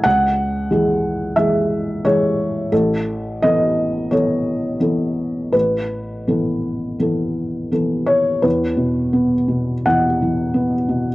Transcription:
X:1
M:4/4
L:1/8
Q:1/4=87
K:E
V:1 name="Felt piano"
f4 e2 c2 | A2 d2 c4 | B6 z c | B4 f4 |]
V:2 name="Felt piano" clef=bass
C,,2 [E,G,G]2 [E,G,G]2 [E,G,G]2 | A,,,2 [E,B,A]2 [E,B,A]2 [E,B,A]2 | A,,,2 [E,B,A]2 [E,B,A]2 [E,B,A]2 | E,, B,, B, B,, E,, E, B, B,, |]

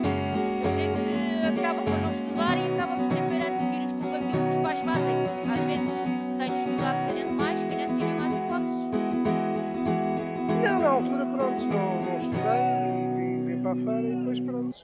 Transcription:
X:1
M:4/4
L:1/16
Q:"Swing 16ths" 1/4=98
K:B
V:1 name="Steel-string acoustic guitar"
[F,,C,G,A,CF]2 [G,A,CF]2 [F,,C,G,A,CF]2 [G,A,CF] [G,A,CF]2 [G,A,CF] [G,A,CF]2 [F,,C,G,A,CF] [G,A,CF]2 [G,A,CF] | [B,,D,F,B,CF]2 [F,B,CF] [F,B,CF] [B,,D,F,B,CF] [F,B,CF] [F,B,CF] [F,B,CF]3 [F,B,CF] [F,B,CF] [B,,D,F,B,CF]2 [F,B,CF] [F,B,CF] | [B,,D,F,B,CF]2 [F,B,CF] [F,B,CF] [B,,D,F,B,CF] [F,B,CF] [F,B,CF] [F,B,CF]3 [F,B,CF] [F,B,CF] [B,,D,F,B,CF]2 [G,B,EF] [B,EF] | [E,G,B,EF]2 [G,B,EF] [B,EF] [E,G,B,EF] [B,EF] [G,B,EF] [B,EF]3 [G,B,EF] [B,EF] [E,G,B,EF]2 [G,B,EF] [B,EF] |
[E,G,B,EF]2 [G,B,EF] [B,EF] [E,G,B,EF] [B,EF] [G,B,EF] [B,EF]3 [G,B,EF] [B,EF] [E,G,B,EF]2 [G,B,EF] [B,EF] | [B,,D,F,B,CF]16 |]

